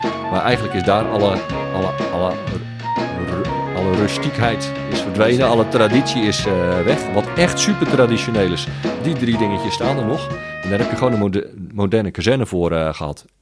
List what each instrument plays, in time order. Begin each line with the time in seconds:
0.02 fingered electric bass F#1, clean electric guitar F#3 A#3 E4 G#4, snare, ride
0.07 harmonica C#6
0.24 harmonica A5
0.35 muted clean electric guitar stroke, snare, ride
0.39 harmonica F#5
0.51 fingered electric bass F#1, upright piano G#3 A#3 C#4 E4 F#4, muted clean electric guitar stroke, kick, snare, ride
0.56 harmonica C#5
0.72 harmonica F#5
0.84 fingered electric bass F#1, muted clean electric guitar stroke, kick, snare, ride
0.89 harmonica C#5
1.00 fingered electric bass B1, clean electric guitar F#3 A#3 E4 G#4, upright piano G#3 A#3 C#4 E4 F#4, kick
1.06 harmonica C#5
1.18 harmonica A4, snare
1.33 fingered electric bass D#2, muted clean electric guitar stroke, snare
1.38 harmonica C#5
1.49 fingered electric bass C#2, clean electric guitar C#3 F3 B3 D#4, kick, snare, ride
1.53 harmonica G#4 A#4 C#5
1.82 fingered electric bass C#2, muted clean electric guitar stroke, snare, ride
1.98 fingered electric bass G#2, clean electric guitar C#3 F3 B3 D#4, snare, ride
2.31 fingered electric bass G#2, muted clean electric guitar stroke, snare, ride
2.47 fingered electric bass A#2, muted clean electric guitar stroke, kick, snare, ride
2.79 muted clean electric guitar stroke, snare, ride
2.85 harmonica A#5
2.95 fingered electric bass B2, clean electric guitar C#3 F3 B3 D#4, upright piano G#3 B3 C#4 D#4 F4, snare, ride
3.01 harmonica G#5
3.17 harmonica D#5
3.28 fingered electric bass B2, harmonica C#5, muted clean electric guitar stroke, snare, ride
3.45 fingered electric bass C#2, clean electric guitar C#3 F3 B3 D#4, kick, snare, ride
3.49 harmonica A#4
3.66 harmonica G#4
3.77 fingered electric bass C#2, muted clean electric guitar stroke, snare, ride
3.81 harmonica D#4
3.93 fingered electric bass C#2, clean electric guitar C#3 F3 B3 D#4, snare, ride
3.98 harmonica C#4
4.15 harmonica G#3 A#3 C#4
4.26 muted clean electric guitar stroke, snare, ride
4.42 fingered electric bass C#2, muted clean electric guitar stroke, kick, snare, ride
4.75 fingered electric bass C#2, muted clean electric guitar stroke, snare, ride
4.91 fingered electric bass F#2, clean electric guitar C#3 F3 B3 D#4, snare, ride
5.24 fingered electric bass F#2, upright piano G#3 A#3 C#4 E4 F#4, muted clean electric guitar stroke, snare, ride
5.41 fingered electric bass F#1, clean electric guitar F#3 A#3 E4 G#4, kick, snare, ride
5.73 fingered electric bass F#1, muted clean electric guitar stroke, snare, ride
5.78 harmonica D#5 F5 G#5
5.90 fingered electric bass C#2, clean electric guitar F#3 A#3 E4 G#4, snare, ride
6.22 fingered electric bass C#2, muted clean electric guitar stroke, snare, ride
6.27 harmonica D#5
6.39 fingered electric bass B1, muted clean electric guitar stroke, kick, snare, ride
6.44 harmonica F#4 G#4 B4
6.71 muted clean electric guitar stroke, snare, ride
6.76 harmonica G#4
6.88 fingered electric bass A2, clean electric guitar B2 A3 C#4 D#4, upright piano A3 B3 C#4 D#4 F#4, snare, ride
6.93 harmonica F#4
7.20 fingered electric bass B1, muted clean electric guitar stroke, snare, ride
7.26 harmonica A#3 C#4 F4
7.36 fingered electric bass C#2, clean electric guitar C#3 F3 B3 D#4, kick, snare, ride
7.69 fingered electric bass C#2, muted clean electric guitar stroke, snare, ride
7.85 fingered electric bass C#2, clean electric guitar C#3 F3 B3 D#4, upright piano G#3 B3 C#4 D#4 F4, snare, ride
8.18 muted clean electric guitar stroke, snare, ride
8.34 fingered electric bass C#2, muted clean electric guitar stroke, kick, snare, ride
8.66 fingered electric bass C#2, muted clean electric guitar stroke, kick, snare, ride
8.83 fingered electric bass F#2, clean electric guitar C#3 F3 B3 D#4, upright piano G#3 B3 C#4 D#4 G#4, snare, ride
9.16 fingered electric bass F#2, muted clean electric guitar stroke, snare, ride
9.32 fingered electric bass F#1, clean electric guitar F#3 A#3 E4 G#4, harmonica A#4, kick, closed hi-hat
9.64 fingered electric bass F#1, harmonica A#4, muted clean electric guitar stroke, snare, closed hi-hat
9.81 fingered electric bass C#2, clean electric guitar F#3 A#3 E4 G#4, upright piano G#3 A#3 C#4 E4 F#4, harmonica G#4 A#4 C#5, kick, snare, closed hi-hat
10.14 fingered electric bass C#2, muted clean electric guitar stroke, snare, closed hi-hat
10.30 fingered electric bass D#2, harmonica D#5, muted clean electric guitar stroke, kick, closed hi-hat
10.63 muted clean electric guitar stroke, snare, closed hi-hat
10.79 fingered electric bass E2, clean electric guitar F#3 A#3 E4 G#4, upright piano G#3 A#3 C#4 E4 F#4, harmonica E5, kick, snare, closed hi-hat
11.12 fingered electric bass E2, snare, closed hi-hat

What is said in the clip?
Maar eigenlijk is daar alle, alle, alle, alle rustiekheid is verdwenen, Is alle traditie is eh, weg. Wat echt super traditioneel is, die drie dingetjes staan er nog. En daar heb je gewoon een mode- moderne kazerne voor eh, gehad.